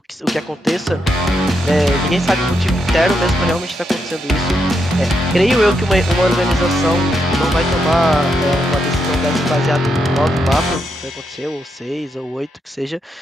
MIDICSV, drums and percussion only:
0, 0, Header, 1, 2, 480
1, 0, Start_track
1, 0, Tempo, 404313
1, 1276, Time_signature, 4, 2, 24, 8
1, 14947, End_track
2, 0, Start_track
2, 0, Title_t, "Drums"
2, 324, Note_on_c, 9, 38, 72
2, 442, Note_off_c, 9, 38, 0
2, 797, Note_on_c, 9, 38, 83
2, 916, Note_off_c, 9, 38, 0
2, 1032, Note_on_c, 9, 45, 100
2, 1151, Note_off_c, 9, 45, 0
2, 1272, Note_on_c, 9, 36, 107
2, 1276, Note_on_c, 9, 49, 80
2, 1391, Note_off_c, 9, 36, 0
2, 1394, Note_off_c, 9, 49, 0
2, 1512, Note_on_c, 9, 36, 109
2, 1514, Note_on_c, 9, 49, 63
2, 1631, Note_off_c, 9, 36, 0
2, 1633, Note_off_c, 9, 49, 0
2, 1748, Note_on_c, 9, 49, 81
2, 1761, Note_on_c, 9, 38, 113
2, 1866, Note_off_c, 9, 49, 0
2, 1879, Note_off_c, 9, 38, 0
2, 1989, Note_on_c, 9, 49, 62
2, 2108, Note_off_c, 9, 49, 0
2, 2117, Note_on_c, 9, 38, 32
2, 2218, Note_on_c, 9, 49, 82
2, 2229, Note_on_c, 9, 36, 110
2, 2235, Note_off_c, 9, 38, 0
2, 2337, Note_off_c, 9, 49, 0
2, 2347, Note_off_c, 9, 36, 0
2, 2461, Note_on_c, 9, 49, 62
2, 2580, Note_off_c, 9, 49, 0
2, 2701, Note_on_c, 9, 49, 78
2, 2714, Note_on_c, 9, 38, 106
2, 2819, Note_off_c, 9, 49, 0
2, 2832, Note_off_c, 9, 38, 0
2, 2947, Note_on_c, 9, 49, 63
2, 3066, Note_off_c, 9, 49, 0
2, 3187, Note_on_c, 9, 36, 98
2, 3187, Note_on_c, 9, 49, 82
2, 3305, Note_off_c, 9, 49, 0
2, 3306, Note_off_c, 9, 36, 0
2, 3428, Note_on_c, 9, 36, 111
2, 3431, Note_on_c, 9, 49, 62
2, 3547, Note_off_c, 9, 36, 0
2, 3550, Note_off_c, 9, 49, 0
2, 3668, Note_on_c, 9, 49, 80
2, 3681, Note_on_c, 9, 38, 109
2, 3787, Note_off_c, 9, 49, 0
2, 3800, Note_off_c, 9, 38, 0
2, 3801, Note_on_c, 9, 38, 32
2, 3906, Note_on_c, 9, 36, 108
2, 3911, Note_on_c, 9, 49, 59
2, 3920, Note_off_c, 9, 38, 0
2, 4024, Note_off_c, 9, 36, 0
2, 4029, Note_off_c, 9, 49, 0
2, 4142, Note_on_c, 9, 49, 74
2, 4261, Note_off_c, 9, 49, 0
2, 4384, Note_on_c, 9, 49, 54
2, 4502, Note_off_c, 9, 49, 0
2, 4621, Note_on_c, 9, 49, 74
2, 4634, Note_on_c, 9, 38, 108
2, 4740, Note_off_c, 9, 49, 0
2, 4753, Note_off_c, 9, 38, 0
2, 4868, Note_on_c, 9, 49, 56
2, 4986, Note_off_c, 9, 49, 0
2, 5103, Note_on_c, 9, 36, 110
2, 5103, Note_on_c, 9, 49, 79
2, 5221, Note_off_c, 9, 49, 0
2, 5222, Note_off_c, 9, 36, 0
2, 5336, Note_on_c, 9, 49, 62
2, 5343, Note_on_c, 9, 36, 108
2, 5455, Note_off_c, 9, 49, 0
2, 5462, Note_off_c, 9, 36, 0
2, 5577, Note_on_c, 9, 49, 84
2, 5590, Note_on_c, 9, 38, 106
2, 5695, Note_off_c, 9, 49, 0
2, 5708, Note_off_c, 9, 38, 0
2, 5717, Note_on_c, 9, 38, 31
2, 5828, Note_on_c, 9, 49, 62
2, 5836, Note_off_c, 9, 38, 0
2, 5947, Note_off_c, 9, 49, 0
2, 5969, Note_on_c, 9, 38, 34
2, 6066, Note_on_c, 9, 36, 110
2, 6072, Note_on_c, 9, 49, 78
2, 6088, Note_off_c, 9, 38, 0
2, 6184, Note_off_c, 9, 36, 0
2, 6190, Note_off_c, 9, 49, 0
2, 6300, Note_on_c, 9, 49, 64
2, 6419, Note_off_c, 9, 49, 0
2, 6535, Note_on_c, 9, 49, 84
2, 6548, Note_on_c, 9, 38, 105
2, 6654, Note_off_c, 9, 49, 0
2, 6667, Note_off_c, 9, 38, 0
2, 6783, Note_on_c, 9, 49, 64
2, 6902, Note_off_c, 9, 49, 0
2, 7020, Note_on_c, 9, 36, 90
2, 7024, Note_on_c, 9, 49, 89
2, 7138, Note_off_c, 9, 36, 0
2, 7143, Note_off_c, 9, 49, 0
2, 7257, Note_on_c, 9, 36, 107
2, 7260, Note_on_c, 9, 49, 66
2, 7375, Note_off_c, 9, 36, 0
2, 7379, Note_off_c, 9, 49, 0
2, 7491, Note_on_c, 9, 49, 78
2, 7504, Note_on_c, 9, 38, 112
2, 7610, Note_off_c, 9, 49, 0
2, 7623, Note_off_c, 9, 38, 0
2, 7631, Note_on_c, 9, 38, 33
2, 7732, Note_on_c, 9, 36, 107
2, 7734, Note_on_c, 9, 49, 62
2, 7749, Note_off_c, 9, 38, 0
2, 7851, Note_off_c, 9, 36, 0
2, 7853, Note_off_c, 9, 49, 0
2, 7864, Note_on_c, 9, 38, 31
2, 7966, Note_on_c, 9, 49, 81
2, 7982, Note_off_c, 9, 38, 0
2, 8085, Note_off_c, 9, 49, 0
2, 8207, Note_on_c, 9, 49, 55
2, 8326, Note_off_c, 9, 49, 0
2, 8462, Note_on_c, 9, 38, 62
2, 8581, Note_off_c, 9, 38, 0
2, 8705, Note_on_c, 9, 38, 95
2, 8819, Note_off_c, 9, 38, 0
2, 8819, Note_on_c, 9, 38, 94
2, 8923, Note_on_c, 9, 57, 92
2, 8928, Note_on_c, 9, 36, 110
2, 8938, Note_off_c, 9, 38, 0
2, 9042, Note_off_c, 9, 57, 0
2, 9047, Note_off_c, 9, 36, 0
2, 9169, Note_on_c, 9, 36, 63
2, 9169, Note_on_c, 9, 57, 44
2, 9287, Note_off_c, 9, 36, 0
2, 9287, Note_off_c, 9, 57, 0
2, 9294, Note_on_c, 9, 49, 46
2, 9410, Note_on_c, 9, 36, 62
2, 9411, Note_on_c, 9, 57, 45
2, 9413, Note_off_c, 9, 49, 0
2, 9528, Note_off_c, 9, 36, 0
2, 9530, Note_off_c, 9, 57, 0
2, 9535, Note_on_c, 9, 49, 44
2, 9651, Note_on_c, 9, 36, 68
2, 9653, Note_on_c, 9, 57, 47
2, 9654, Note_off_c, 9, 49, 0
2, 9768, Note_on_c, 9, 49, 47
2, 9769, Note_off_c, 9, 36, 0
2, 9772, Note_off_c, 9, 57, 0
2, 9881, Note_on_c, 9, 57, 44
2, 9887, Note_off_c, 9, 49, 0
2, 9887, Note_on_c, 9, 36, 63
2, 9996, Note_on_c, 9, 49, 53
2, 9999, Note_off_c, 9, 57, 0
2, 10006, Note_off_c, 9, 36, 0
2, 10114, Note_off_c, 9, 49, 0
2, 10127, Note_on_c, 9, 36, 63
2, 10128, Note_on_c, 9, 57, 49
2, 10246, Note_off_c, 9, 36, 0
2, 10246, Note_off_c, 9, 57, 0
2, 10251, Note_on_c, 9, 49, 47
2, 10369, Note_on_c, 9, 36, 59
2, 10370, Note_off_c, 9, 49, 0
2, 10374, Note_on_c, 9, 57, 46
2, 10488, Note_off_c, 9, 36, 0
2, 10491, Note_on_c, 9, 49, 51
2, 10492, Note_off_c, 9, 57, 0
2, 10610, Note_off_c, 9, 49, 0
2, 10610, Note_on_c, 9, 36, 63
2, 10617, Note_on_c, 9, 57, 54
2, 10728, Note_off_c, 9, 36, 0
2, 10735, Note_off_c, 9, 57, 0
2, 10736, Note_on_c, 9, 49, 56
2, 10850, Note_on_c, 9, 36, 67
2, 10855, Note_off_c, 9, 49, 0
2, 10856, Note_on_c, 9, 57, 55
2, 10969, Note_off_c, 9, 36, 0
2, 10973, Note_on_c, 9, 49, 54
2, 10975, Note_off_c, 9, 57, 0
2, 11091, Note_off_c, 9, 49, 0
2, 11103, Note_on_c, 9, 38, 96
2, 11222, Note_off_c, 9, 38, 0
2, 11228, Note_on_c, 9, 38, 94
2, 11331, Note_on_c, 9, 48, 85
2, 11347, Note_off_c, 9, 38, 0
2, 11450, Note_off_c, 9, 48, 0
2, 11455, Note_on_c, 9, 48, 91
2, 11573, Note_off_c, 9, 48, 0
2, 11580, Note_on_c, 9, 48, 96
2, 11694, Note_on_c, 9, 47, 100
2, 11699, Note_off_c, 9, 48, 0
2, 11813, Note_off_c, 9, 47, 0
2, 11819, Note_on_c, 9, 47, 99
2, 11938, Note_off_c, 9, 47, 0
2, 11939, Note_on_c, 9, 45, 104
2, 12057, Note_off_c, 9, 45, 0
2, 12066, Note_on_c, 9, 45, 100
2, 12185, Note_off_c, 9, 45, 0
2, 12193, Note_on_c, 9, 45, 96
2, 12307, Note_on_c, 9, 43, 97
2, 12312, Note_off_c, 9, 45, 0
2, 12423, Note_off_c, 9, 43, 0
2, 12423, Note_on_c, 9, 43, 109
2, 12491, Note_on_c, 9, 36, 116
2, 12498, Note_on_c, 9, 57, 112
2, 12511, Note_on_c, 9, 38, 104
2, 12542, Note_off_c, 9, 43, 0
2, 12609, Note_off_c, 9, 36, 0
2, 12617, Note_off_c, 9, 57, 0
2, 12630, Note_off_c, 9, 38, 0
2, 14947, End_track
0, 0, End_of_file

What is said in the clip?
que, o que aconteça. É, ninguém sabe o motivo interno mesmo para realmente estar tá acontecendo isso. É, creio eu que uma, uma organização não vai tomar é, uma decisão dessas baseada em nove mapas, que vai acontecer, ou seis, ou oito, que seja.